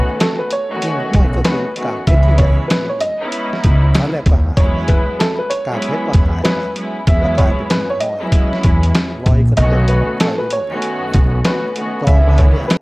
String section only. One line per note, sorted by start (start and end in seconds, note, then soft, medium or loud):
0.00 0.46 D#3 loud
0.00 0.46 A3 loud
0.00 0.46 B3 medium
0.00 0.47 C#4 medium
0.00 0.47 F#4 loud
0.69 1.40 D#3 medium
0.69 1.40 A3 medium
0.69 1.40 B3 medium
0.69 1.41 C#4 medium
0.69 1.41 F#4 loud
1.43 1.73 D#3 medium
1.43 1.73 A3 medium
1.43 1.74 B3 medium
1.43 1.75 C#4 medium
1.43 1.75 F#4 medium
1.74 2.04 D#3 medium
1.74 2.05 A3 medium
1.74 2.05 B3 medium
1.74 2.05 C#4 medium
1.74 2.06 F#4 medium
2.07 2.95 E3 loud
2.07 2.96 G#3 loud
2.07 2.96 B3 medium
2.07 2.96 C#4 loud
2.07 2.97 E4 loud
3.19 4.33 G#3 medium
3.19 4.33 B3 medium
3.19 4.34 C#4 loud
3.19 4.33 D#4 loud
3.19 4.34 E4 loud
4.56 5.45 F#3 loud
4.56 5.45 G#3 loud
4.56 5.46 B3 medium
4.56 5.46 C#4 medium
4.56 5.46 E4 loud
5.70 6.40 F#3 medium
5.70 6.40 G#3 medium
5.70 6.41 B3 medium
5.70 6.41 C#4 medium
5.70 6.41 E4 loud
6.43 6.73 F#3 medium
6.43 6.73 G#3 medium
6.43 6.74 B3 medium
6.43 6.74 C#4 medium
6.43 6.75 E4 medium
6.74 7.04 F#3 medium
6.74 7.04 G#3 medium
6.74 7.05 B3 medium
6.74 7.05 C#4 medium
6.74 7.06 E4 medium
7.05 7.94 F#3 loud
7.05 7.95 G#3 loud
7.05 7.95 B3 loud
7.05 7.95 C#4 medium
7.05 7.96 E4 loud
8.18 9.32 F#3 loud
8.18 9.32 G#3 medium
8.18 9.33 B3 medium
8.18 9.33 C#4 medium
8.18 9.33 E4 loud
9.58 10.46 D#3 loud
9.58 10.46 A3 loud
9.58 10.46 B3 medium
9.58 10.47 C#4 medium
9.58 10.47 F#4 loud
10.70 11.40 D#3 medium
10.70 11.40 A3 medium
10.70 11.40 B3 medium
10.70 11.41 C#4 medium
10.70 11.41 F#4 loud
11.43 11.73 D#3 medium
11.43 11.73 A3 medium
11.43 11.74 B3 medium
11.43 11.75 C#4 medium
11.43 11.75 F#4 medium
11.74 12.04 D#3 medium
11.74 12.05 A3 medium
11.74 12.05 B3 medium
11.74 12.05 C#4 medium
11.74 12.06 F#4 medium
12.07 12.77 E3 loud
12.07 12.77 G#3 loud
12.07 12.77 B3 medium
12.07 12.77 C#4 loud
12.07 12.77 E4 loud